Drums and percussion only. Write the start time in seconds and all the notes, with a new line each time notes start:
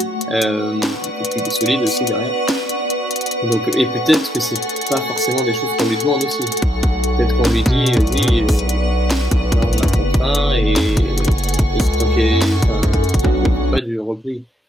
0.00 closed hi-hat
0.21 closed hi-hat
0.42 closed hi-hat
0.83 snare, clap, closed hi-hat
1.04 closed hi-hat
1.25 closed hi-hat
1.31 closed hi-hat
1.38 closed hi-hat
1.45 closed hi-hat
1.50 closed hi-hat
1.56 closed hi-hat
1.61 closed hi-hat
1.66 closed hi-hat
1.87 closed hi-hat, open hi-hat
1.97 closed hi-hat
2.07 closed hi-hat
2.48 snare, clap, closed hi-hat
2.69 closed hi-hat
2.90 closed hi-hat
3.11 closed hi-hat
3.16 closed hi-hat
3.21 closed hi-hat
3.26 closed hi-hat
3.31 closed hi-hat
3.52 closed hi-hat
3.73 closed hi-hat
4.14 snare, clap, closed hi-hat
4.35 closed hi-hat
4.56 closed hi-hat
4.62 closed hi-hat
4.69 closed hi-hat
4.76 closed hi-hat
4.81 closed hi-hat
4.87 closed hi-hat
4.92 closed hi-hat
4.97 closed hi-hat
5.18 closed hi-hat, open hi-hat
5.24 closed hi-hat
5.31 closed hi-hat
5.38 closed hi-hat
5.79 snare, clap, closed hi-hat
6.00 closed hi-hat
6.21 closed hi-hat
6.31 closed hi-hat
6.42 closed hi-hat
6.47 closed hi-hat
6.52 closed hi-hat
6.57 closed hi-hat
6.62 kick, closed hi-hat
6.83 kick, closed hi-hat
7.04 closed hi-hat
7.45 snare, clap, closed hi-hat
7.66 kick, closed hi-hat
7.86 closed hi-hat
7.93 kick, closed hi-hat
8.00 closed hi-hat
8.07 closed hi-hat
8.12 closed hi-hat
8.18 closed hi-hat
8.23 closed hi-hat
8.28 kick, closed hi-hat
8.49 kick, closed hi-hat, open hi-hat
8.59 closed hi-hat
8.69 closed hi-hat
9.10 snare, clap, closed hi-hat
9.31 kick, closed hi-hat
9.52 kick, closed hi-hat
9.62 kick
9.73 closed hi-hat
9.78 closed hi-hat
9.83 kick, closed hi-hat
9.88 closed hi-hat
9.93 kick, closed hi-hat
10.14 kick, closed hi-hat
10.35 closed hi-hat
10.76 snare, clap, closed hi-hat
10.97 kick, closed hi-hat
11.18 closed hi-hat
11.25 kick, closed hi-hat
11.31 closed hi-hat
11.38 closed hi-hat
11.44 closed hi-hat
11.49 closed hi-hat
11.54 closed hi-hat
11.59 kick, closed hi-hat
11.80 kick, closed hi-hat, open hi-hat
11.87 closed hi-hat
11.93 closed hi-hat
12.00 closed hi-hat
12.41 snare, clap, closed hi-hat
12.62 kick, closed hi-hat
12.83 kick, closed hi-hat
12.93 kick, closed hi-hat
13.04 closed hi-hat
13.09 closed hi-hat
13.14 kick, closed hi-hat
13.19 closed hi-hat
13.24 kick
13.45 kick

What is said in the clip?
et puis, il est solide aussi derrière. Donc, et peut-être que c'est pas forcément des choses qu'on lui demande aussi. Peut-être qu'on lui dit, vas-y, euh, va en un contre un et, et tant qu'il ne te préoccupe pas du repli.